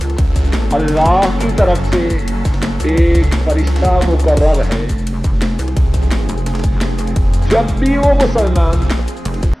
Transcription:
Already playing: synth drone F#3 C#4 A4
0.01 wobble bass C#2, cross-stick, snare, open hi-hat, ride, shaker
0.10 cross-stick, closed hi-hat
0.18 detuned saw bass C#2, kick, closed hi-hat, ride
0.36 kick, snare, closed hi-hat, ride, shaker
0.45 snare, shaker
0.53 snare, closed hi-hat, open hi-hat, ride
0.62 cross-stick, snare
0.71 wobble bass F#1, closed hi-hat, ride, shaker
0.79 ride, shaker
0.88 cross-stick, snare, closed hi-hat, ride
0.97 snare, closed hi-hat, ride
1.01 snare, ride
1.06 kick, closed hi-hat, ride, shaker
1.14 snare
1.23 snare, closed hi-hat, ride
1.32 snare
1.40 cross-stick, open hi-hat, ride, zap, shaker
1.49 closed hi-hat, shaker
1.58 detuned saw bass F#1, kick, closed hi-hat, ride
1.75 closed hi-hat, ride, shaker
1.84 snare, shaker
1.93 wobble bass G#1, snare, closed hi-hat, ride
2.02 cross-stick
2.10 wobble bass F#1, kick, closed hi-hat, ride, shaker
2.19 shaker
2.28 closed hi-hat, ride
2.45 wobble bass F#1, kick, snare, closed hi-hat, ride, shaker
2.54 snare, ride
2.63 snare, closed hi-hat, ride
2.71 snare
2.80 wobble bass C#2, cross-stick, snare, open hi-hat, ride, shaker
2.89 cross-stick, closed hi-hat
2.97 detuned saw bass C#2, kick, closed hi-hat, ride
3.15 kick, snare, closed hi-hat, ride, shaker
3.24 snare, closed hi-hat, shaker
3.32 snare, closed hi-hat, open hi-hat, ride
3.41 cross-stick, snare
3.50 detuned saw bass C#2, closed hi-hat, ride, shaker
3.59 closed hi-hat, ride, shaker
3.67 cross-stick, snare, closed hi-hat, ride, swell
3.76 snare, closed hi-hat, ride
3.85 detuned saw bass C#2, kick, closed hi-hat, ride, shaker
4.02 snare, closed hi-hat, ride
4.11 ride
4.20 cross-stick, open hi-hat, ride, shaker
4.28 closed hi-hat, ride, shaker
4.37 detuned saw bass F1, synth drone F3 C4 G#4, kick, closed hi-hat, ride, crash
4.54 closed hi-hat, ride, shaker
4.63 snare, shaker
4.72 wobble bass F#1, snare, closed hi-hat, ride
4.81 cross-stick
4.89 wobble bass F1, kick, closed hi-hat, ride, shaker
4.98 shaker
5.07 closed hi-hat, ride
5.24 wobble bass F1, kick, closed hi-hat, ride, shaker
5.33 snare
5.42 snare, closed hi-hat, ride
5.50 snare
5.59 wobble bass C2, cross-stick, snare, open hi-hat, ride, shaker
5.68 cross-stick, closed hi-hat
5.77 detuned saw bass C2, kick, closed hi-hat, ride
5.94 kick, snare, closed hi-hat, ride, shaker
6.03 snare, shaker
6.11 snare, closed hi-hat, open hi-hat, ride
6.20 cross-stick, snare
6.29 wobble bass F1, closed hi-hat, ride, shaker
6.38 ride, shaker
6.46 cross-stick, snare, closed hi-hat, ride
6.55 snare, closed hi-hat, ride
6.59 snare, ride
6.64 kick, closed hi-hat, ride, shaker
6.72 snare
6.81 snare, closed hi-hat, ride
6.90 snare
6.99 cross-stick, open hi-hat, ride, shaker
7.07 closed hi-hat, shaker
7.16 detuned saw bass F1, kick, closed hi-hat, ride
7.34 closed hi-hat, ride, shaker
7.42 snare, shaker
7.51 wobble bass F#1, snare, closed hi-hat, ride
7.60 cross-stick
7.68 wobble bass F1, kick, closed hi-hat, ride, shaker
7.77 shaker
7.86 closed hi-hat, ride
8.03 wobble bass F1, kick, closed hi-hat, ride, shaker
8.12 snare
8.21 snare, closed hi-hat, ride
8.29 snare
8.38 wobble bass C2, cross-stick, snare, open hi-hat, ride, shaker
8.47 cross-stick, closed hi-hat
8.56 detuned saw bass C2, kick, closed hi-hat, ride
8.73 kick, snare, closed hi-hat, ride, shaker
8.82 snare, shaker
8.90 snare, closed hi-hat, open hi-hat, ride
8.99 cross-stick, snare
9.08 closed hi-hat, ride, shaker
9.17 ride, shaker
9.25 wobble bass F1, cross-stick, closed hi-hat, ride
9.34 snare, closed hi-hat
9.43 detuned saw bass F1, kick, closed hi-hat, ride, shaker

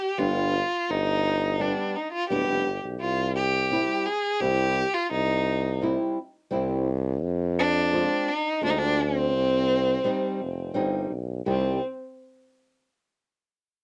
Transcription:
Already playing: violin G4
0.18 tuba G1, nylon-string guitar G3 B3 D4, violin F4
0.90 tuba G1, violin D#4
1.59 nylon-string guitar G3 B3 D4, violin D4
1.96 violin D#4
2.13 violin F4
2.30 tuba D1, nylon-string guitar G3 B3 D4, violin G4
2.48 tuba F1
2.66 tuba G1
2.84 tuba B1
3.00 tuba C2, violin F4
3.35 violin G4
3.71 nylon-string guitar G3 C4 E4
4.06 violin G#4
4.40 tuba C2, nylon-string guitar G3 C4 E4, violin G4
4.94 violin F4
5.11 tuba C2, violin D#4
5.81 nylon-string guitar G3 C4 E4
6.51 tuba C2, nylon-string guitar G3 C4 E4
7.22 tuba F2
7.59 violin D4
7.93 nylon-string guitar G#3 C4 F4
8.28 violin D#4
8.61 tuba D2, nylon-string guitar G#3 C4 F4, violin D4
8.70 violin D#4
8.78 violin D4
9.01 violin C4
9.34 tuba C2
10.04 nylon-string guitar G3 C4 D#4
10.41 tuba F1
10.74 tuba G1, nylon-string guitar G3 C4 D#4
11.10 tuba B1
11.46 tuba C2, nylon-string guitar G3 C4 D#4, violin C4

